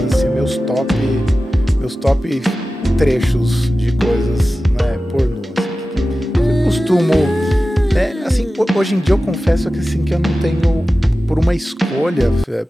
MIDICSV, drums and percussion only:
0, 0, Header, 1, 2, 480
1, 0, Start_track
1, 0, Tempo, 779221
1, 70, Time_signature, 4, 2, 24, 8
1, 7662, End_track
2, 0, Start_track
2, 0, Title_t, "Drums"
2, 72, Note_on_c, 9, 36, 121
2, 72, Note_on_c, 9, 82, 67
2, 73, Note_on_c, 9, 42, 79
2, 133, Note_off_c, 9, 82, 0
2, 134, Note_off_c, 9, 36, 0
2, 135, Note_off_c, 9, 42, 0
2, 309, Note_on_c, 9, 82, 45
2, 317, Note_on_c, 9, 42, 56
2, 371, Note_off_c, 9, 82, 0
2, 379, Note_off_c, 9, 42, 0
2, 463, Note_on_c, 9, 82, 46
2, 473, Note_on_c, 9, 42, 35
2, 525, Note_off_c, 9, 82, 0
2, 535, Note_off_c, 9, 42, 0
2, 548, Note_on_c, 9, 82, 75
2, 551, Note_on_c, 9, 26, 80
2, 554, Note_on_c, 9, 38, 104
2, 559, Note_on_c, 9, 42, 91
2, 609, Note_off_c, 9, 82, 0
2, 613, Note_off_c, 9, 26, 0
2, 616, Note_off_c, 9, 38, 0
2, 621, Note_off_c, 9, 42, 0
2, 783, Note_on_c, 9, 82, 46
2, 791, Note_on_c, 9, 36, 100
2, 792, Note_on_c, 9, 42, 57
2, 845, Note_off_c, 9, 82, 0
2, 852, Note_off_c, 9, 36, 0
2, 853, Note_off_c, 9, 42, 0
2, 944, Note_on_c, 9, 42, 34
2, 947, Note_on_c, 9, 36, 90
2, 1005, Note_off_c, 9, 42, 0
2, 1008, Note_off_c, 9, 36, 0
2, 1031, Note_on_c, 9, 42, 78
2, 1036, Note_on_c, 9, 82, 63
2, 1038, Note_on_c, 9, 36, 86
2, 1093, Note_off_c, 9, 42, 0
2, 1098, Note_off_c, 9, 82, 0
2, 1100, Note_off_c, 9, 36, 0
2, 1266, Note_on_c, 9, 82, 44
2, 1276, Note_on_c, 9, 36, 77
2, 1277, Note_on_c, 9, 42, 67
2, 1327, Note_off_c, 9, 82, 0
2, 1338, Note_off_c, 9, 36, 0
2, 1339, Note_off_c, 9, 42, 0
2, 1429, Note_on_c, 9, 42, 36
2, 1491, Note_off_c, 9, 42, 0
2, 1502, Note_on_c, 9, 82, 72
2, 1505, Note_on_c, 9, 42, 88
2, 1513, Note_on_c, 9, 26, 90
2, 1516, Note_on_c, 9, 38, 105
2, 1564, Note_off_c, 9, 82, 0
2, 1566, Note_off_c, 9, 42, 0
2, 1575, Note_off_c, 9, 26, 0
2, 1578, Note_off_c, 9, 38, 0
2, 1752, Note_on_c, 9, 82, 51
2, 1758, Note_on_c, 9, 42, 68
2, 1814, Note_off_c, 9, 82, 0
2, 1819, Note_off_c, 9, 42, 0
2, 1912, Note_on_c, 9, 42, 36
2, 1973, Note_off_c, 9, 42, 0
2, 1992, Note_on_c, 9, 36, 110
2, 1993, Note_on_c, 9, 42, 72
2, 2053, Note_off_c, 9, 36, 0
2, 2054, Note_off_c, 9, 42, 0
2, 2238, Note_on_c, 9, 42, 56
2, 2300, Note_off_c, 9, 42, 0
2, 2392, Note_on_c, 9, 42, 31
2, 2454, Note_off_c, 9, 42, 0
2, 2469, Note_on_c, 9, 26, 79
2, 2472, Note_on_c, 9, 38, 99
2, 2477, Note_on_c, 9, 42, 80
2, 2531, Note_off_c, 9, 26, 0
2, 2533, Note_off_c, 9, 38, 0
2, 2539, Note_off_c, 9, 42, 0
2, 2710, Note_on_c, 9, 36, 89
2, 2710, Note_on_c, 9, 42, 58
2, 2771, Note_off_c, 9, 36, 0
2, 2772, Note_off_c, 9, 42, 0
2, 2863, Note_on_c, 9, 42, 34
2, 2866, Note_on_c, 9, 36, 91
2, 2925, Note_off_c, 9, 42, 0
2, 2928, Note_off_c, 9, 36, 0
2, 2951, Note_on_c, 9, 42, 78
2, 2958, Note_on_c, 9, 36, 81
2, 3013, Note_off_c, 9, 42, 0
2, 3020, Note_off_c, 9, 36, 0
2, 3196, Note_on_c, 9, 36, 69
2, 3199, Note_on_c, 9, 42, 62
2, 3258, Note_off_c, 9, 36, 0
2, 3260, Note_off_c, 9, 42, 0
2, 3350, Note_on_c, 9, 42, 35
2, 3412, Note_off_c, 9, 42, 0
2, 3426, Note_on_c, 9, 42, 82
2, 3435, Note_on_c, 9, 26, 79
2, 3437, Note_on_c, 9, 38, 102
2, 3487, Note_off_c, 9, 42, 0
2, 3496, Note_off_c, 9, 26, 0
2, 3499, Note_off_c, 9, 38, 0
2, 3679, Note_on_c, 9, 42, 61
2, 3740, Note_off_c, 9, 42, 0
2, 3832, Note_on_c, 9, 42, 33
2, 3894, Note_off_c, 9, 42, 0
2, 3911, Note_on_c, 9, 36, 114
2, 3912, Note_on_c, 9, 42, 74
2, 3973, Note_off_c, 9, 36, 0
2, 3973, Note_off_c, 9, 42, 0
2, 4156, Note_on_c, 9, 42, 53
2, 4218, Note_off_c, 9, 42, 0
2, 4310, Note_on_c, 9, 42, 35
2, 4372, Note_off_c, 9, 42, 0
2, 4388, Note_on_c, 9, 26, 79
2, 4391, Note_on_c, 9, 38, 94
2, 4396, Note_on_c, 9, 42, 81
2, 4450, Note_off_c, 9, 26, 0
2, 4452, Note_off_c, 9, 38, 0
2, 4458, Note_off_c, 9, 42, 0
2, 4628, Note_on_c, 9, 42, 57
2, 4629, Note_on_c, 9, 36, 90
2, 4689, Note_off_c, 9, 42, 0
2, 4691, Note_off_c, 9, 36, 0
2, 4781, Note_on_c, 9, 42, 35
2, 4785, Note_on_c, 9, 36, 90
2, 4843, Note_off_c, 9, 42, 0
2, 4847, Note_off_c, 9, 36, 0
2, 4870, Note_on_c, 9, 42, 78
2, 4877, Note_on_c, 9, 36, 83
2, 4931, Note_off_c, 9, 42, 0
2, 4939, Note_off_c, 9, 36, 0
2, 5115, Note_on_c, 9, 36, 70
2, 5117, Note_on_c, 9, 42, 61
2, 5177, Note_off_c, 9, 36, 0
2, 5179, Note_off_c, 9, 42, 0
2, 5267, Note_on_c, 9, 42, 34
2, 5328, Note_off_c, 9, 42, 0
2, 5343, Note_on_c, 9, 42, 80
2, 5352, Note_on_c, 9, 26, 81
2, 5355, Note_on_c, 9, 38, 107
2, 5405, Note_off_c, 9, 42, 0
2, 5414, Note_off_c, 9, 26, 0
2, 5416, Note_off_c, 9, 38, 0
2, 5588, Note_on_c, 9, 36, 90
2, 5597, Note_on_c, 9, 42, 64
2, 5650, Note_off_c, 9, 36, 0
2, 5659, Note_off_c, 9, 42, 0
2, 5752, Note_on_c, 9, 42, 33
2, 5813, Note_off_c, 9, 42, 0
2, 5832, Note_on_c, 9, 36, 111
2, 5833, Note_on_c, 9, 42, 74
2, 5894, Note_off_c, 9, 36, 0
2, 5895, Note_off_c, 9, 42, 0
2, 6078, Note_on_c, 9, 42, 53
2, 6140, Note_off_c, 9, 42, 0
2, 6233, Note_on_c, 9, 42, 33
2, 6295, Note_off_c, 9, 42, 0
2, 6310, Note_on_c, 9, 26, 77
2, 6313, Note_on_c, 9, 38, 95
2, 6318, Note_on_c, 9, 42, 84
2, 6372, Note_off_c, 9, 26, 0
2, 6374, Note_off_c, 9, 38, 0
2, 6380, Note_off_c, 9, 42, 0
2, 6551, Note_on_c, 9, 36, 95
2, 6551, Note_on_c, 9, 42, 57
2, 6612, Note_off_c, 9, 36, 0
2, 6613, Note_off_c, 9, 42, 0
2, 6703, Note_on_c, 9, 42, 34
2, 6707, Note_on_c, 9, 36, 88
2, 6765, Note_off_c, 9, 42, 0
2, 6768, Note_off_c, 9, 36, 0
2, 6792, Note_on_c, 9, 42, 76
2, 6799, Note_on_c, 9, 36, 85
2, 6854, Note_off_c, 9, 42, 0
2, 6861, Note_off_c, 9, 36, 0
2, 7037, Note_on_c, 9, 36, 75
2, 7039, Note_on_c, 9, 42, 65
2, 7098, Note_off_c, 9, 36, 0
2, 7101, Note_off_c, 9, 42, 0
2, 7189, Note_on_c, 9, 42, 36
2, 7251, Note_off_c, 9, 42, 0
2, 7266, Note_on_c, 9, 42, 79
2, 7275, Note_on_c, 9, 26, 83
2, 7277, Note_on_c, 9, 38, 103
2, 7327, Note_off_c, 9, 42, 0
2, 7336, Note_off_c, 9, 26, 0
2, 7339, Note_off_c, 9, 38, 0
2, 7519, Note_on_c, 9, 42, 66
2, 7581, Note_off_c, 9, 42, 0
2, 7662, End_track
0, 0, End_of_file